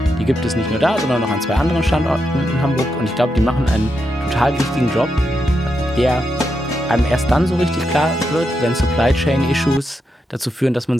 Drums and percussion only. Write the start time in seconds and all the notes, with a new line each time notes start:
0.06 kick, closed hi-hat
0.36 closed hi-hat
0.67 closed hi-hat
0.97 cross-stick, closed hi-hat
1.27 closed hi-hat
1.56 kick, closed hi-hat
1.87 kick, closed hi-hat
2.16 closed hi-hat
2.47 closed hi-hat
2.77 cross-stick, closed hi-hat
3.07 closed hi-hat
3.37 kick, closed hi-hat
3.68 kick, crash
3.98 closed hi-hat
4.28 closed hi-hat
4.58 snare, closed hi-hat
4.88 closed hi-hat
5.18 kick, closed hi-hat
5.48 kick, closed hi-hat
5.78 closed hi-hat
6.09 closed hi-hat
6.39 snare, closed hi-hat
6.69 snare, closed hi-hat
6.99 kick, closed hi-hat
7.29 kick, closed hi-hat
7.59 closed hi-hat
7.90 closed hi-hat
8.20 snare, closed hi-hat
8.49 closed hi-hat
8.80 kick, closed hi-hat
9.10 kick, closed hi-hat
9.40 closed hi-hat
9.71 closed hi-hat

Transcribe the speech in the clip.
Die gibt es nicht nur da, sondern noch an zwei anderen Standorten in Hamburg. Und ich glaube, die machen einen total wichtigen Job, äh, der einem erst dann so richtig klar wird, wenn Supply Chain Issues dazu führen, dass man